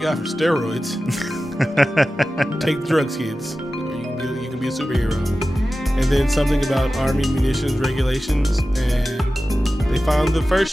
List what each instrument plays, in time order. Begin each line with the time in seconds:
Already playing: ambient pad G#3
0.08 synth keys F3 G#3 A#3 C4 D4, ambient pad F4 A#4 D5, marimba F4
0.25 marimba F4
0.56 marimba C4
1.17 marimba F4
1.31 marimba C4
1.61 marimba D5
1.77 marimba G4
2.22 marimba C4
2.38 marimba D4
2.50 synth keys D#3 A#3 C4, ambient pad D#3 G3 C5, marimba F4
2.54 synth keys G4
2.68 marimba F4
2.99 marimba C4
3.59 marimba F4
3.73 marimba C4
4.04 marimba D#5
4.20 marimba G4
4.64 marimba C4
4.81 marimba D#4
4.93 analog synth bass F1, synth keys F3 G#3 C4 D#4, cello G#3, marimba F4, kick, cabasa
4.97 synth keys G4
5.11 marimba F4, open hi-hat, low conga
5.26 cabasa
5.41 analog synth bass F1, marimba C4, cross-stick, open hi-hat, high conga, low conga, cabasa
5.55 cello C4, kick, cabasa
5.72 open hi-hat, high conga
5.86 analog synth bass F1, muted conga, cabasa
6.02 marimba F4, open hi-hat, cabasa
6.16 marimba C4, cello D4, kick, cabasa
6.33 open hi-hat, cabasa, claves
6.47 analog synth bass D#1, marimba D#5, cabasa
6.62 marimba G4, open hi-hat, cabasa
6.77 cello C4, kick, cross-stick, cabasa
6.93 analog synth bass F1, open hi-hat, muted conga, cabasa
7.06 synth keys F3 G#3 C4 D#4 G4, cello G#3, marimba C4, cabasa
7.15 cello G3
7.22 cello G#3, marimba D#4, open hi-hat, cabasa
7.35 analog synth bass G#1, synth keys G#3 A#3 C4 D#4 G4, marimba F4, kick, cabasa
7.54 marimba F4, open hi-hat, low conga
7.68 cabasa
7.84 analog synth bass G#1, marimba C4, cross-stick, open hi-hat, low conga, cabasa
7.98 kick, cabasa
8.14 open hi-hat
8.28 analog synth bass G#1, muted conga, cabasa
8.45 marimba F4, open hi-hat, high conga, cabasa
8.59 marimba C4, kick, cabasa
8.75 open hi-hat, cabasa
8.89 analog synth bass D#1, marimba D#5, cabasa
9.06 marimba G4, open hi-hat, cabasa
9.19 kick, cross-stick, cabasa
9.35 analog synth bass G#1, open hi-hat, cabasa, claves
9.49 synth keys G#3 A#3 C4 D#4 G4, marimba C4, cabasa
9.66 marimba D#4, open hi-hat, muted conga, cabasa
9.77 analog synth bass A#1, synth keys F3 A#3 C4 D5, cello F4, marimba F4, kick, cabasa
9.82 synth keys G#4
9.96 marimba F4, open hi-hat, low conga
10.11 cabasa
10.26 analog synth bass A#1, marimba C4, cross-stick, open hi-hat, high conga, low conga, cabasa
10.41 cello D#4, kick, cabasa
10.57 open hi-hat, high conga